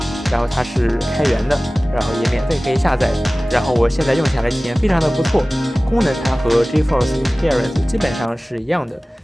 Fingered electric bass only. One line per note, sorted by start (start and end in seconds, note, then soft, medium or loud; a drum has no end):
0.01 0.10 F1 medium
0.15 muted fingered electric bass stroke soft
0.26 0.34 F2 medium
0.51 0.59 F1 medium
0.76 0.89 F2 medium
0.90 muted fingered electric bass stroke soft
1.01 1.27 F1 medium
1.26 1.42 F2 medium
1.51 1.68 F1 medium
1.76 1.89 F2 medium
1.90 muted fingered electric bass stroke soft
2.01 2.10 F1 medium
2.26 2.34 F2 medium
2.51 2.60 F1 medium
2.76 2.88 F2 medium
2.89 muted fingered electric bass stroke soft
3.01 3.27 F1 medium
3.26 3.42 F2 medium
3.51 3.67 F1 medium
3.76 3.89 C2 loud
3.89 muted fingered electric bass stroke soft
4.01 4.09 C3 medium
4.14 muted fingered electric bass stroke soft
4.26 4.34 C2 medium
4.51 4.59 C3 medium
4.76 4.89 C2 medium
4.89 muted fingered electric bass stroke soft
5.01 5.27 C3 medium
5.26 5.42 C2 loud
5.51 5.68 C3 loud
5.76 5.89 C2 medium
5.89 muted fingered electric bass stroke soft
6.01 6.09 C3 medium
6.14 muted fingered electric bass stroke soft
6.26 6.34 C2 medium
6.51 6.59 C3 medium
6.76 6.89 C2 medium
6.89 muted fingered electric bass stroke soft
7.01 7.27 C3 medium
7.26 7.42 C2 medium
7.51 7.67 C3 medium
7.76 7.89 F2 medium
7.89 muted fingered electric bass stroke soft
8.01 8.09 F1 medium